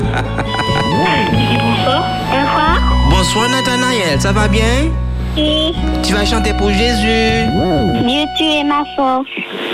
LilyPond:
<<
  \new Staff \with { instrumentName = "Fiddle" } { \time 6/8 \key b \mixolydian \tempo 4. = 39 r8 b''8 a''8 gis''8 fis''8 a''8 | b''2 r4 | fis''2. | }
  \new Staff \with { instrumentName = "Steel-string acoustic guitar" } { \time 6/8 \key b \mixolydian << { r16 cis''8 cis''8 cis''8 cis''8 cis''8 cis''16 | r16 cis''8 fis'8 cis''8 cis''8 fis'8 cis''16 | <fis dis' fis' cis''>2. | } \\ { a,8 a8 e8 a,8 a8 e8 | b,8 fis8 fis8 b,8 fis8 fis8 | b,2. | } >> }
  \new Staff \with { instrumentName = "Upright bass" } { \clef bass \time 6/8 \key b \mixolydian a,,8 r4 a,,4. | b,,8 r4 b,,4. | b,,2. | }
>>